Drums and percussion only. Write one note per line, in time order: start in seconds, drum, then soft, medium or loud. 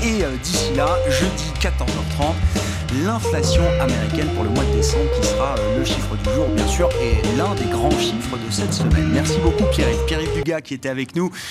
0.08 ride soft
0.20 kick soft
0.20 ride medium
0.54 kick soft
0.54 snare medium
0.54 hi-hat pedal medium
0.54 ride medium
0.75 ride soft
0.87 kick soft
0.87 ride medium
1.21 kick soft
1.21 snare medium
1.21 hi-hat pedal medium
1.21 ride medium
1.43 ride soft
1.55 kick soft
1.55 ride medium
1.88 kick soft
1.88 snare medium
1.88 hi-hat pedal medium
1.88 ride medium
2.10 ride soft
2.22 kick soft
2.22 snare soft
2.22 ride medium
2.43 kick medium
2.55 kick soft
2.55 snare medium
2.55 hi-hat pedal medium
2.55 ride medium
2.88 kick soft
2.88 ride medium
3.22 hi-hat pedal medium
3.33 mid tom medium
3.43 mid tom medium
3.55 kick medium
3.55 crash medium
3.89 kick soft
3.89 snare medium
3.89 hi-hat pedal medium
3.89 ride medium
4.10 ride soft
4.22 kick soft
4.22 ride medium
4.56 kick soft
4.56 snare medium
4.56 hi-hat pedal medium
4.56 ride medium
4.89 kick soft
4.89 ride medium
5.23 kick soft
5.23 snare medium
5.23 hi-hat pedal medium
5.23 ride medium
5.57 kick soft
5.57 ride medium
5.90 kick soft
5.90 snare medium
5.90 hi-hat pedal medium
5.90 ride medium
6.24 kick soft
6.24 ride medium
6.57 kick soft
6.57 snare medium
6.57 hi-hat pedal medium
6.57 ride medium
6.91 kick soft
6.91 ride medium
7.12 kick medium
7.24 kick soft
7.24 snare medium
7.24 hi-hat pedal medium
7.24 ride medium
7.45 ride soft
7.57 kick soft
7.57 ride medium
7.91 kick soft
7.91 snare medium
7.91 hi-hat pedal medium
7.91 ride medium
8.24 kick soft
8.24 ride medium
8.58 snare soft
8.58 hi-hat pedal soft
8.69 mid tom medium
8.80 mid tom medium
8.91 kick medium
8.91 crash medium
9.12 snare soft
9.25 kick soft
9.25 hi-hat pedal medium
9.25 ride medium
9.47 kick medium
9.47 ride soft
9.58 kick soft
9.58 ride medium
9.80 snare medium
9.80 ride medium
9.92 hi-hat pedal medium
10.25 kick soft
10.25 ride medium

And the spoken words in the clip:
Et euh, d'ici là, jeudi 14h30, l'inflation américaine pour le mois de décembre, qui sera euh, le chiffre du jour, bien sûr, et l'un des grands chiffres de cette semaine. Merci beaucoup, Pierre-Yves. Pierre-Yves Dugas, qui était avec nous,